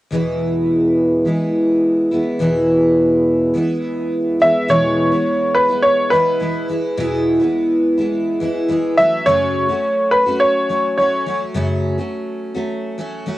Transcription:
0.11 E2 B2 E3 G#3 B3 E4
1.25 E3 G#3 B3 E4
2.11 E3 G#3 B3 E4
2.39 E2 B2 E3 G#3 B3 E4
3.54 E3 G#3 B3 E4
4.40 E3 G#3 B3 E4 E5
4.68 E2 B2 E3 G#3 B3 E4 C#5
5.12 G#3 B3 E4
5.55 B4
5.69 E3 G#3 B3 E4
5.83 C#5
6.10 E3 G#3 B3 E4 B4
6.40 E3 G#3 B3 E4
6.69 E3 G#3 B3 E4
6.97 E2 B2 E3 G#3 B3 E4
7.40 E3 G#3 B3 E4
7.98 E3 G#3 B3 E4
8.40 E3 G#3 B3 E4
8.69 E3 G#3 B3 E4
8.98 F#3 A3 C#4 F#4 E5
9.26 F#2 C#3 F#3 A3 C#4 F#4 C#5
9.69 F#3 A3 C#4 F#4
10.11 B4
10.26 F#3 A3 C#4 F#4
10.40 C#5
10.69 F#3 A3 C#4 F#4
10.97 F#3 A3 C#4 F#4 C#5
11.26 F#3 A3 C#4 F#4
11.54 F#2 C#3 F#3 A3 C#4 F#4
11.98 F#3 A3 C#4 F#4
12.54 F#3 A3 C#4 F#4
12.98 F#3 A3 C#4 F#4
13.26 F#3 A3 C#4 F#4

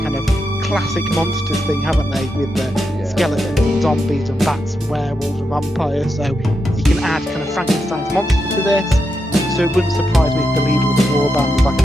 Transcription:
Already playing: A1 A2 D3 A3 D4 E4 G4 A4 D5 D6
0.27 G1 A#2 G3, kick, snare
0.69 D4
0.90 G1
1.10 G1 F4 A#4, snare
1.32 G4
1.52 D4, snare
1.92 G4 D5, kick
2.14 snare
2.33 G1 D4 A4
2.55 snare
2.75 G4 D5 A5, snare
3.16 D4 A4 D5, snare
3.37 snare
3.57 G1 G3 A3 A#3 G4 A4 A5, kick, crash
3.98 D4, closed hi-hat
4.39 A4, snare, closed hi-hat
4.80 A1 G4, closed hi-hat
5.21 G1 A4, closed hi-hat
5.62 G4, closed hi-hat
6.04 A4, high tom
6.25 mid tom
6.45 A1 G4, mid tom
6.65 floor tom
6.85 D2 D3 F3 D4, kick, crash
7.07 A4
7.26 D5 F5, ride
7.47 A4
7.67 F4 G5, snare, ride, tambourine
7.90 E4
8.10 D2 F4 A5, ride
8.30 kick
8.50 A3, ride
8.91 D2 D5 A#5, kick, ride
9.13 ride
9.32 C2 F4 A5, snare, ride, tambourine
9.54 E4
9.73 G1 F4 A#5, ride
9.94 A4, ride
10.14 C2 C3 G3 E4 C6, kick, ride
10.36 E4
10.56 G4, ride
10.77 E4
10.96 C4, snare, ride, tambourine
11.18 E4
11.37 C2 C4, ride
11.58 E4, kick
11.79 G3, kick, ride

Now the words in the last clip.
kind of classic monsters thing, haven't they? With the Yeah. skeletons and zombies and bats and werewolves and vampires. So you can add kind of Frankenstein's monster to this. So it wouldn't surprise me if the leader of the war band is like a